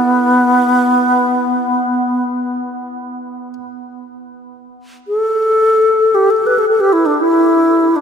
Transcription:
0.00 2.24 B3 medium
0.00 6.36 A4 soft
0.00 6.38 D5 soft
0.00 3.53 E5 soft
5.08 6.16 A4 medium
6.14 6.32 G4 medium
6.30 6.48 A4 medium
6.46 6.60 B4 medium
6.58 6.68 A4 medium
6.69 6.82 A4 medium
6.80 6.94 G4 medium
6.93 7.07 E4 medium
7.06 7.22 D4 medium
7.21 7.97 E4 medium
7.96 8.01 D4 medium

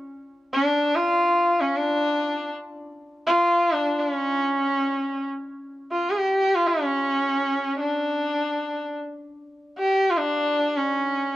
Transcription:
0.53 0.64 C#4 medium
0.64 0.97 D4 medium
0.95 1.62 F4 medium
1.60 1.78 C#4 medium
1.76 2.53 D4 medium
3.27 3.74 F4 medium
3.72 3.99 D4 medium
3.99 4.11 D4 medium
4.11 5.25 C#4 medium
5.91 6.11 F4 medium
6.10 6.19 G#4 medium
6.17 6.56 G4 medium
6.54 6.69 F4 medium
6.68 7.80 C#4 medium
7.81 8.94 D4 medium
9.79 10.11 G4 medium
10.10 10.20 F4 medium
10.19 10.78 D4 medium
10.77 11.36 C#4 medium

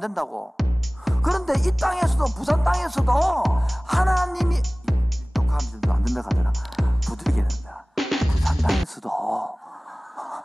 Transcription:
0.60 kick loud
0.83 open hi-hat loud
1.07 kick loud
1.31 open hi-hat loud
1.55 kick loud
1.79 open hi-hat loud
2.02 kick loud
2.26 open hi-hat loud
2.50 kick loud
2.74 open hi-hat loud
2.98 kick loud
3.21 open hi-hat loud
3.45 kick loud
3.69 open hi-hat loud
3.93 kick loud
4.17 open hi-hat loud
4.40 kick loud
4.64 open hi-hat loud
4.88 kick loud
5.12 open hi-hat loud
5.36 kick loud
5.59 open hi-hat loud
5.83 kick loud
6.07 open hi-hat loud
6.31 kick loud
6.55 open hi-hat loud
6.79 kick loud
7.02 open hi-hat loud
7.26 kick loud
7.50 open hi-hat loud
7.98 snare medium
8.12 snare medium
8.21 8.55 D#2 loud
8.21 kick loud
8.21 closed hi-hat medium
8.21 crash loud
8.21 shaker soft
8.36 shaker soft
8.45 open hi-hat loud
8.45 shaker medium
8.59 8.83 D#2 loud
8.59 closed hi-hat medium
8.59 shaker soft
8.69 kick loud
8.69 snare loud
8.69 closed hi-hat medium
8.69 shaker soft

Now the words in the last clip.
된다고. 그런데 이 땅에서도, 부산 땅에서도 하나님이, 또 가면 안 된다 가더라. 부들게 된다. 이 부산 땅에서도